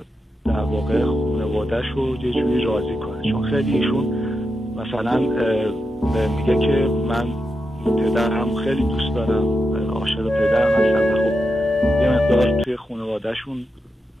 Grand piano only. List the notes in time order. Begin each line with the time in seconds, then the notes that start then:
0.45 D2
0.92 B3 D4 F#4 A4
2.34 B3 D4 F#4 A4
3.25 A2
3.72 B3 D4 F#4 A4
5.11 B3 D4 F#4 A4
6.02 D2
6.47 A3 E4 F#4 A4
7.85 A3 E4 F#4 A4
8.79 D2
9.27 A3 E4 F#4 A4
10.77 A3 E4 F#4 A4
11.82 D2
12.30 A3 E4 F#4 B4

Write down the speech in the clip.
در واقع خونوادهش رو یه جوری راضی کنه. چون خیلی ایشون مثلا میگه که من پدرم خیلی دوست دارم عاشق پدرم هستم و خب یه مقدار توی خانوادهشون